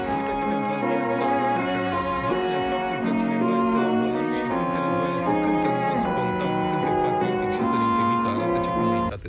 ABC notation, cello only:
X:1
M:4/4
L:1/8
Q:1/4=80
K:Dbmix
V:1 name="Cello"
D8 | B,3 C D2 E D | ^F,3 A, B,2 C B, |]